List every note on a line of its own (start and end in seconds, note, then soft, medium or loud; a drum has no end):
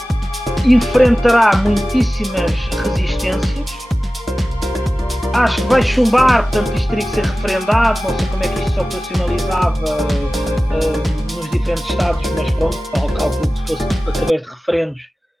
0.00 1.97 G#4 medium
0.00 3.63 D6 medium
0.10 1.99 F5 medium
0.10 kick loud
0.10 closed hi-hat medium
0.10 shaker soft
0.22 snare soft
0.22 snare medium
0.22 closed hi-hat medium
0.34 closed hi-hat medium
0.34 open hi-hat loud
0.34 shaker medium
0.46 0.79 F1 loud
0.46 0.60 F4 medium
0.46 0.60 G4 medium
0.46 0.60 G#4 medium
0.46 0.60 C5 loud
0.46 closed hi-hat medium
0.46 shaker soft
0.57 kick loud
0.57 snare loud
0.57 closed hi-hat medium
0.57 shaker soft
0.70 closed hi-hat soft
0.81 0.92 F1 loud
0.81 0.91 F4 medium
0.81 0.91 G4 medium
0.81 0.91 G#4 medium
0.81 0.91 D5 loud
0.81 closed hi-hat medium
0.81 open hi-hat loud
0.81 shaker medium
0.94 1.15 F1 loud
0.94 1.15 F4 medium
0.94 1.15 G4 medium
0.94 1.15 G#4 medium
0.94 1.15 D5 loud
0.94 cross-stick medium
0.94 closed hi-hat medium
0.94 shaker soft
1.05 kick loud
1.05 closed hi-hat medium
1.05 shaker soft
1.18 1.29 F1 loud
1.18 1.31 F4 medium
1.18 1.31 G4 medium
1.18 1.31 G#4 medium
1.18 1.31 F5 medium
1.18 closed hi-hat soft
1.29 closed hi-hat medium
1.29 open hi-hat loud
1.29 shaker medium
1.42 closed hi-hat medium
1.42 shaker soft
1.52 kick loud
1.52 snare loud
1.52 closed hi-hat medium
1.52 shaker soft
1.66 1.74 F2 loud
1.66 1.74 F4 loud
1.66 1.74 G4 medium
1.66 1.74 G#4 medium
1.66 1.74 D5 loud
1.66 cross-stick medium
1.66 snare medium
1.66 closed hi-hat medium
1.77 1.97 F1 loud
1.77 1.99 F4 loud
1.77 1.99 G4 medium
1.77 1.99 G#4 medium
1.77 1.99 D5 loud
1.77 closed hi-hat medium
1.77 open hi-hat loud
1.77 shaker medium
1.89 closed hi-hat medium
1.89 shaker soft
2.00 3.66 C5 medium
2.00 3.66 G#5 medium
2.00 kick loud
2.00 closed hi-hat medium
2.00 shaker soft
2.13 closed hi-hat soft
2.13 closed hi-hat medium
2.24 closed hi-hat medium
2.24 open hi-hat loud
2.24 shaker medium
2.37 2.70 A#1 loud
2.37 2.50 D4 medium
2.37 2.50 G#4 medium
2.37 2.50 A#4 medium
2.37 2.50 C5 medium
2.37 closed hi-hat medium
2.37 shaker soft
2.48 kick loud
2.48 snare loud
2.48 closed hi-hat medium
2.48 shaker soft
2.72 2.82 A#1 medium
2.72 2.83 D4 loud
2.72 2.83 G#4 medium
2.72 2.83 A#4 medium
2.72 2.83 C5 loud
2.72 closed hi-hat medium
2.72 open hi-hat loud
2.72 shaker medium
2.85 3.06 A#1 loud
2.85 2.98 D4 medium
2.85 2.98 G#4 medium
2.85 2.98 A#4 medium
2.85 2.98 C5 medium
2.85 closed hi-hat medium
2.85 shaker soft
2.95 kick loud
2.95 closed hi-hat medium
2.95 shaker soft
3.08 3.30 A#1 loud
3.08 3.29 D4 medium
3.08 3.29 G#4 medium
3.08 3.29 A#4 medium
3.08 3.29 D5 loud
3.19 closed hi-hat medium
3.19 open hi-hat loud
3.19 shaker medium
3.32 3.52 A#1 loud
3.32 3.55 D4 medium
3.32 3.55 G#4 medium
3.32 3.55 A#4 medium
3.32 3.55 C5 medium
3.32 cross-stick medium
3.32 closed hi-hat medium
3.32 shaker soft
3.43 kick loud
3.43 snare loud
3.43 closed hi-hat medium
3.43 shaker soft
3.56 snare soft
3.56 closed hi-hat medium
3.67 5.79 A#4 medium
3.67 5.79 F5 medium
3.67 5.79 C6 medium
3.67 closed hi-hat medium
3.67 open hi-hat loud
3.67 shaker medium
3.80 closed hi-hat medium
3.80 closed hi-hat soft
3.80 shaker soft
3.91 kick loud
3.91 closed hi-hat medium
3.91 shaker soft
4.03 snare soft
4.03 snare medium
4.03 closed hi-hat medium
4.15 closed hi-hat medium
4.15 open hi-hat loud
4.15 shaker medium
4.27 4.60 C2 loud
4.27 4.41 F4 medium
4.27 4.41 G4 medium
4.27 4.41 A#4 medium
4.27 4.41 C5 loud
4.27 closed hi-hat medium
4.27 shaker soft
4.38 kick loud
4.38 snare loud
4.38 closed hi-hat medium
4.38 shaker soft
4.51 closed hi-hat soft
4.62 4.73 C2 loud
4.62 4.72 F4 loud
4.62 4.72 G4 medium
4.62 4.72 A#4 medium
4.62 4.72 C5 loud
4.62 closed hi-hat medium
4.62 open hi-hat loud
4.62 shaker medium
4.75 4.96 C2 medium
4.75 4.96 F4 medium
4.75 4.96 G4 medium
4.75 4.96 A#4 medium
4.75 4.96 C5 loud
4.75 cross-stick medium
4.75 closed hi-hat medium
4.75 shaker soft
4.86 kick loud
4.86 closed hi-hat medium
4.86 shaker soft
4.99 5.20 C2 loud
4.99 5.12 F4 medium
4.99 5.12 G4 medium
4.99 5.12 A#4 medium
4.99 5.12 D5 medium
4.99 closed hi-hat soft
5.10 snare loud
5.10 closed hi-hat medium
5.10 open hi-hat loud
5.10 shaker medium
5.23 5.55 C2 loud
5.23 5.55 F4 medium
5.23 5.55 G4 medium
5.23 5.55 A#4 medium
5.23 5.55 D5 medium
5.23 closed hi-hat medium
5.23 shaker soft
5.34 snare medium
5.34 closed hi-hat medium
5.34 shaker soft
5.47 snare medium
5.47 closed hi-hat medium
5.58 5.68 C2 loud
5.58 5.67 F4 medium
5.58 5.67 G4 medium
5.58 5.67 A#4 medium
5.58 5.67 C5 medium
5.58 snare medium
5.58 closed hi-hat medium
5.58 open hi-hat loud
5.58 shaker medium
5.70 5.90 F1 medium
5.70 5.93 F4 loud
5.70 5.93 G4 medium
5.70 5.93 G#4 medium
5.70 5.93 D5 loud
5.70 snare medium
5.70 closed hi-hat soft
5.70 closed hi-hat medium
5.70 shaker soft
5.81 9.59 G#4 medium
5.81 9.59 G5 medium
5.81 11.25 D6 medium
5.81 kick loud
5.81 closed hi-hat medium
5.81 crash medium
5.81 tambourine medium
5.81 high conga medium
5.81 shaker soft
5.94 closed hi-hat soft
5.94 closed hi-hat medium
5.94 tambourine soft
6.05 closed hi-hat medium
6.05 open hi-hat loud
6.05 tambourine medium
6.05 shaker medium
6.18 6.51 F1 loud
6.18 6.31 F4 medium
6.18 6.31 G4 medium
6.18 6.31 G#4 medium
6.18 6.31 D5 medium
6.18 closed hi-hat medium
6.18 tambourine soft
6.18 high conga medium
6.18 shaker soft
6.29 kick loud
6.29 snare loud
6.29 closed hi-hat medium
6.29 tambourine medium
6.29 shaker soft
6.41 tambourine soft
6.53 6.63 F1 loud
6.53 6.64 F4 medium
6.53 6.64 G4 medium
6.53 6.64 G#4 medium
6.53 6.64 C5 loud
6.53 closed hi-hat medium
6.53 open hi-hat loud
6.53 tambourine medium
6.53 high conga loud
6.53 shaker medium
6.66 6.87 F1 loud
6.66 6.79 F4 medium
6.66 6.79 G4 medium
6.66 6.79 G#4 medium
6.66 6.79 C5 medium
6.66 closed hi-hat medium
6.66 tambourine soft
6.66 shaker soft
6.76 kick loud
6.76 closed hi-hat medium
6.76 tambourine medium
6.76 shaker soft
6.89 7.11 F1 loud
6.89 7.10 F4 medium
6.89 7.10 G4 medium
6.89 7.10 G#4 medium
6.89 7.10 F5 loud
6.89 tambourine soft
6.89 high conga medium
7.00 closed hi-hat medium
7.00 open hi-hat loud
7.00 tambourine medium
7.00 shaker medium
7.13 7.33 F1 loud
7.13 7.36 F4 medium
7.13 7.36 G4 medium
7.13 7.36 G#4 medium
7.13 7.36 D5 medium
7.13 cross-stick medium
7.13 closed hi-hat medium
7.13 tambourine soft
7.13 shaker soft
7.24 kick loud
7.24 snare loud
7.24 closed hi-hat medium
7.24 tambourine medium
7.24 shaker soft
7.37 snare soft
7.37 closed hi-hat medium
7.37 tambourine soft
7.37 high conga loud
7.48 closed hi-hat medium
7.48 open hi-hat loud
7.48 tambourine medium
7.48 shaker medium
7.61 closed hi-hat soft
7.61 closed hi-hat medium
7.61 tambourine soft
7.61 shaker soft
7.71 kick loud
7.71 closed hi-hat loud
7.71 tambourine medium
7.71 high conga medium
7.71 shaker soft
7.84 snare soft
7.84 snare medium
7.84 closed hi-hat medium
7.84 tambourine soft
7.95 closed hi-hat medium
7.95 open hi-hat loud
7.95 tambourine loud
7.95 shaker medium
8.08 8.41 F1 loud
8.08 8.22 F4 medium
8.08 8.22 G4 medium
8.08 8.22 G#4 medium
8.08 8.22 C5 loud
8.08 closed hi-hat medium
8.08 tambourine soft
8.08 high conga medium
8.08 shaker soft
8.19 kick loud
8.19 snare loud
8.19 closed hi-hat medium
8.19 tambourine medium
8.19 shaker soft
8.32 closed hi-hat soft
8.32 tambourine soft
8.43 8.54 F1 loud
8.43 8.53 F4 loud
8.43 8.53 G4 medium
8.43 8.53 G#4 medium
8.43 8.53 D5 loud
8.43 closed hi-hat medium
8.43 open hi-hat loud
8.43 tambourine loud
8.43 high conga loud
8.43 shaker medium
8.56 8.77 F1 loud
8.56 8.77 F4 medium
8.56 8.77 G4 medium
8.56 8.77 G#4 medium
8.56 8.77 D5 loud
8.56 cross-stick medium
8.56 closed hi-hat medium
8.56 tambourine soft
8.56 shaker soft
8.67 kick loud
8.67 closed hi-hat medium
8.67 tambourine medium
8.67 shaker soft
8.80 8.91 F1 loud
8.80 8.93 F4 medium
8.80 8.93 G4 medium
8.80 8.93 G#4 medium
8.80 8.93 F5 medium
8.80 closed hi-hat soft
8.80 tambourine soft
8.80 high conga medium
8.90 closed hi-hat medium
8.90 open hi-hat loud
8.90 tambourine loud
8.90 shaker medium
9.04 closed hi-hat medium
9.04 tambourine soft
9.04 shaker soft
9.14 kick loud
9.14 snare loud
9.14 closed hi-hat medium
9.14 tambourine soft
9.14 shaker soft
9.27 9.36 F2 loud
9.27 9.36 F4 loud
9.27 9.36 G4 medium
9.27 9.36 G#4 medium
9.27 9.36 D5 loud
9.27 cross-stick medium
9.27 snare medium
9.27 closed hi-hat medium
9.27 tambourine soft
9.27 high conga medium
9.38 9.59 F1 loud
9.38 9.61 F4 loud
9.38 9.61 G4 medium
9.38 9.61 G#4 medium
9.38 9.61 D5 loud
9.38 closed hi-hat medium
9.38 open hi-hat loud
9.38 tambourine medium
9.38 shaker medium
9.51 closed hi-hat medium
9.51 tambourine soft
9.51 shaker soft
9.62 11.27 C5 medium
9.62 11.27 G#5 medium
9.62 kick loud
9.62 closed hi-hat loud
9.62 tambourine medium
9.62 high conga loud
9.62 shaker soft
9.75 closed hi-hat medium
9.75 closed hi-hat soft
9.75 tambourine soft
9.86 closed hi-hat medium
9.86 open hi-hat loud
9.86 tambourine medium
9.86 shaker medium
9.99 10.32 A#1 loud
9.99 10.12 D4 medium
9.99 10.12 G#4 medium
9.99 10.12 A#4 medium
9.99 10.12 C5 medium
9.99 closed hi-hat medium
9.99 tambourine soft
9.99 high conga medium
9.99 shaker soft
10.09 kick loud
10.09 snare loud
10.09 closed hi-hat medium
10.09 tambourine medium
10.09 shaker soft
10.22 tambourine soft
10.34 10.44 A#1 loud
10.34 10.45 D4 loud
10.34 10.45 G#4 medium
10.34 10.45 A#4 medium
10.34 10.45 C5 loud
10.34 closed hi-hat medium
10.34 open hi-hat loud
10.34 tambourine loud
10.34 high conga medium
10.34 shaker medium
10.46 10.68 A#1 loud
10.46 10.60 D4 medium
10.46 10.60 G#4 medium
10.46 10.60 A#4 medium
10.46 10.60 C5 medium
10.46 closed hi-hat medium
10.46 tambourine soft
10.46 shaker soft
10.58 kick loud
10.58 closed hi-hat medium
10.58 tambourine medium
10.58 shaker soft
10.70 10.92 A#1 loud
10.70 10.91 D4 medium
10.70 10.91 G#4 medium
10.70 10.91 A#4 medium
10.70 10.91 D5 loud
10.70 tambourine soft
10.70 high conga medium
10.81 closed hi-hat medium
10.81 open hi-hat loud
10.81 tambourine loud
10.81 shaker medium
10.94 11.14 A#1 medium
10.94 11.17 D4 medium
10.94 11.17 G#4 medium
10.94 11.17 A#4 medium
10.94 11.17 C5 medium
10.94 cross-stick medium
10.94 closed hi-hat medium
10.94 tambourine soft
10.94 shaker soft
11.05 kick loud
11.05 snare loud
11.05 closed hi-hat medium
11.05 tambourine medium
11.05 shaker soft
11.17 snare medium
11.17 closed hi-hat medium
11.17 tambourine soft
11.17 high conga medium
11.29 13.41 A#4 medium
11.29 13.41 F5 medium
11.29 13.41 C6 medium
11.29 closed hi-hat medium
11.29 open hi-hat loud
11.29 tambourine medium
11.29 shaker medium
11.42 closed hi-hat medium
11.42 closed hi-hat soft
11.42 tambourine soft
11.42 shaker soft
11.52 kick loud
11.52 closed hi-hat medium
11.52 tambourine medium
11.52 high conga medium
11.52 shaker soft
11.65 snare soft
11.65 snare medium
11.65 closed hi-hat medium
11.65 tambourine soft
11.77 closed hi-hat medium
11.77 open hi-hat loud
11.77 tambourine loud
11.77 shaker medium
11.89 12.22 C2 loud
11.89 12.03 F4 medium
11.89 12.03 G4 medium
11.89 12.03 A#4 medium
11.89 12.03 C5 loud
11.89 closed hi-hat medium
11.89 tambourine soft
11.89 high conga medium
11.89 shaker soft
12.00 kick loud
12.00 snare loud
12.00 closed hi-hat medium
12.00 tambourine medium
12.00 shaker soft
12.13 closed hi-hat soft
12.13 tambourine soft
12.24 12.35 C2 loud
12.24 12.34 F4 loud
12.24 12.34 G4 medium
12.24 12.34 A#4 medium
12.24 12.34 C5 loud
12.24 closed hi-hat medium
12.24 open hi-hat loud
12.24 tambourine loud
12.24 high conga medium
12.24 shaker medium
12.37 12.58 C2 loud
12.37 12.58 F4 medium
12.37 12.58 G4 medium
12.37 12.58 A#4 medium
12.37 12.58 C5 loud
12.37 cross-stick medium
12.37 closed hi-hat medium
12.37 tambourine soft
12.37 shaker soft
12.48 kick loud
12.48 closed hi-hat medium
12.48 tambourine medium
12.48 shaker soft
12.61 12.72 C2 loud
12.61 12.74 F4 medium
12.61 12.74 G4 medium
12.61 12.74 A#4 medium
12.61 12.74 D5 medium
12.61 closed hi-hat soft
12.61 tambourine soft
12.61 high conga medium
12.72 closed hi-hat medium
12.72 open hi-hat loud
12.72 tambourine loud
12.72 shaker medium
12.84 closed hi-hat medium
12.84 tambourine soft
12.84 shaker soft
12.95 kick loud
12.95 snare loud
12.95 closed hi-hat medium
12.95 tambourine medium
12.95 shaker soft
13.08 13.17 C2 loud
13.08 13.17 F4 medium
13.08 13.17 G4 medium
13.08 13.17 A#4 medium
13.08 13.17 C5 loud
13.08 cross-stick medium
13.08 snare medium
13.08 closed hi-hat medium
13.08 tambourine soft
13.08 high conga medium
13.19 13.40 C2 loud
13.19 13.42 F4 medium
13.19 13.42 G4 medium
13.19 13.42 A#4 medium
13.19 13.42 C5 loud
13.19 closed hi-hat medium
13.19 open hi-hat loud
13.19 tambourine loud
13.19 shaker medium
13.32 closed hi-hat medium
13.32 tambourine soft
13.32 shaker soft
13.43 14.30 G#4 medium
13.43 14.30 G5 medium
13.43 14.30 D6 medium
13.43 kick loud
13.43 closed hi-hat medium
13.43 tambourine soft
13.43 high conga medium
13.43 shaker soft
13.56 closed hi-hat soft
13.56 closed hi-hat medium
13.56 tambourine soft
13.67 closed hi-hat medium
13.67 open hi-hat loud
13.67 tambourine loud
13.67 shaker medium
13.80 14.13 F1 loud
13.80 13.93 F4 medium
13.80 13.93 G4 medium
13.80 13.93 G#4 medium
13.80 13.93 D5 medium
13.80 closed hi-hat medium
13.80 tambourine soft
13.80 high conga medium
13.80 shaker soft
13.90 kick loud
13.90 snare loud
13.90 closed hi-hat medium
13.90 tambourine medium
13.90 shaker soft
14.04 tambourine soft
14.15 14.25 F1 loud
14.15 14.26 F4 loud
14.15 14.26 G4 medium
14.15 14.26 G#4 medium
14.15 14.26 C5 loud
14.15 closed hi-hat medium
14.15 open hi-hat loud
14.15 tambourine medium
14.15 high conga medium
14.15 shaker medium